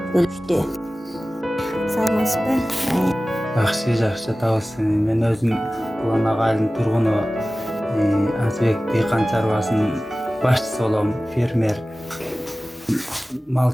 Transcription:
Already playing: F#2 C#5
0.52 E3 A3 C#4
1.14 E3 A3 C#4
1.43 B4
1.58 A4
1.73 G#2 E3 B3 E4 B4
2.03 E5
2.19 F#5
2.33 A2 E3 A3 C#4 E5
2.95 B2 D#3 F#3 B3 B4
3.27 C#5
3.44 D#5
3.59 E3 G#3 B3 E5
4.24 B2
4.88 E2
5.51 A2 A4 F#5
5.82 E3 A3 C#4 G#4 E5
5.98 F#4 D5
6.14 E3 A3 C#4 E4 C#5
6.29 F#4 D5
6.44 E3 A3 C#4 G#4 E5
6.75 A2 F#4 D5
7.06 F#3 A3 D4 E4 C#5
7.21 F#4 D5
7.36 A2 G#4 E5
7.66 E3 G#3 B3 G#4 E5
7.82 F#4 D5
7.98 E3 G#3 B3 E4 C#5
8.13 C#4 A4
8.27 E3 G#3 B3 D4 B4
8.43 F#4 D5
8.58 E3 G#3 B3 E4 C#5
8.74 C#4 A4
8.88 E3 G#3 B3 D4 B4
9.03 B3 G#4
9.18 F#2 D5 G#5
9.49 A3 D4 A4 F#5
9.66 G#4 E5
9.80 A3 D4 F#4 D5
10.11 A3 D4 A4 F#5
10.26 F#4 D5
10.41 A3 D4 G#4 E5
10.57 E4 C#5
10.72 A3 D4 F#4 D5
10.89 E4 C#5
11.04 E2 E4 A4
11.35 E3 B3
11.67 E3 B3 G#4
11.99 E3 B3
12.30 E3 B3
12.61 E3 B3

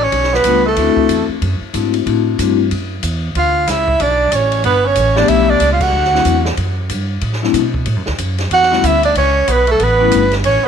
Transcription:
Already playing: A1
0.02 C#4 C#5
0.12 B1, kick, ride
0.23 snare
0.33 B3 B4, snare
0.44 C#2 G3 A3 B3 D4 F4, kick, hi-hat pedal, ride
0.66 A3 A4
0.76 D2 A3 C4 D4 E4 F#4, kick, ride
0.96 muted upright bass stroke, kick
1.09 E2, hi-hat pedal, ride
1.29 muted upright bass stroke
1.42 F#2, kick, ride
1.61 muted upright bass stroke
1.74 G#2 A3 C4 D4 E4 F#4, kick, hi-hat pedal, ride
1.94 ride
2.06 A2 A3 C4 D4 E4 F#4, kick, ride
2.39 G2 A3 C4 D4 E4 F#4, kick, hi-hat pedal, ride
2.71 F#2, kick, ride
3.03 E2, kick, hi-hat pedal, ride
3.35 D2 F4 F5, kick, ride
3.67 C#2 E4 E5, kick, snare, hi-hat pedal, ride
3.88 kick
4.00 B1 D4 D5, kick, ride
4.32 A1 C#4 C#5, kick, hi-hat pedal, ride
4.52 ride
4.64 G1 B3 B4, kick, ride
4.85 C#4 C#5
4.95 A1, kick, hi-hat pedal, ride
5.16 F3 A3 B3 D4 G4 D5, snare
5.28 B1 E4 E5, kick, ride
5.49 D4 D5
5.60 C#2, kick, hi-hat pedal, ride
5.72 F4 F5
5.81 F#4 F#5, kick, crash
5.93 D2
6.05 snare
6.13 F#3 A3 C4 D4 E4, snare
6.25 E2, kick, hi-hat pedal, ride
6.45 snare
6.57 F#2, kick, ride
6.89 G2, kick, hi-hat pedal, ride
7.21 A2, kick, ride
7.33 snare
7.42 F#3 A3 C4 D4 E4, snare
7.54 B2, kick, hi-hat pedal, ride
7.74 kick
7.86 A2, kick, ride
7.96 F#2
8.06 D2, snare
8.18 F#2, kick, hi-hat pedal, ride
8.38 snare, ride
8.50 E2 F#4 F#5, kick, ride
8.62 snare
8.70 G3 A3 B3 C#4 E4, snare
8.83 D2 E4 E5, kick, hi-hat pedal, ride
9.03 D4 D5, ride
9.15 C#2 C#4 C#5, kick, ride
9.48 B1 B3 B4, kick, hi-hat pedal, ride
9.67 A3, ride
9.71 A4
9.80 A1 B3 B4, kick, ride
9.99 G3 A3 B3 C#4 E4
10.12 G1, kick, hi-hat pedal, ride
10.32 snare, ride
10.44 A1 C#4 C#5, kick, ride
10.64 B3, muted upright bass stroke

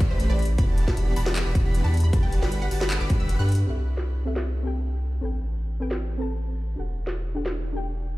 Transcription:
Already playing: A4 B4
0.00 G4, kick, closed hi-hat
0.10 A1 A3 E4 G4 B4 C5 B5 B6
0.20 B4, closed hi-hat
0.30 A1 A3 G4 B4 C5 D5 B5 B6
0.39 G4, closed hi-hat
0.42 closed hi-hat
0.45 E4, closed hi-hat
0.58 E1 E3 B3 G4 D5 F#5 A5 B5 A6, kick, closed hi-hat
0.69 F#4
0.78 E4, closed hi-hat
0.88 E1 E3 B3 D4 G4 D5 F#5 A5 B5 B6, kick, snare
0.97 G4, closed hi-hat
1.07 F#4
1.16 E1 E3 B3 E4 G4 D5 F#5 A5 B5 A6, open hi-hat
1.26 D4, snare
1.36 G4, clap, closed hi-hat
1.46 E1 E3 B3 F#4 G4 D5 F#5 B5 B6
1.55 E4, kick, closed hi-hat
1.65 E1 E3 B3 D4 G4 D5 F#5 B5 B6
1.75 G4, closed hi-hat
1.84 E2 E3 B3 E4 G4 D5 F#5 A5 B5 B6
1.94 E4, closed hi-hat
1.97 closed hi-hat
2.00 D4 B5, closed hi-hat
2.13 G1 G3 G4 A4 B4 F#5 A5 A6, kick, closed hi-hat
2.23 G4 G5
2.32 F#4, closed hi-hat
2.42 G1 G3 D4 G4 B4 F#5 B5 B6, snare
2.52 A4, closed hi-hat
2.62 G4 F#5
2.71 G1 G3 F#4 G4 B4 F#5 A5 A6, open hi-hat
2.81 D4 B5, snare
2.90 A4, clap, closed hi-hat
3.00 G1 G3 G4 B4 F#5 B5 D6 B6
3.10 B4, kick, closed hi-hat
3.20 G1 G3 D4 G4 B4 F#5 B5 E6 B6
3.29 F#4, closed hi-hat
3.39 G2 G3 G4 A4 B4 F#5 B5 F#6 B6
3.49 B4, closed hi-hat
3.52 closed hi-hat
3.55 F#4, closed hi-hat
3.66 C2 C4 G4 A4 E5
3.97 snare
4.25 C4 G4 A4 E5
4.36 snare
4.63 C4 G4 A4
4.67 G5
5.21 A1 C4 A4 B4 G5
5.80 C4 A4 B4 G5
5.91 snare
6.17 C4 A4 B4 A5
6.76 E1 D4 G4 A4 F#5
7.07 snare
7.35 D4 G4 A4 F#5
7.46 snare
7.72 D4 G4 A4
7.76 G5

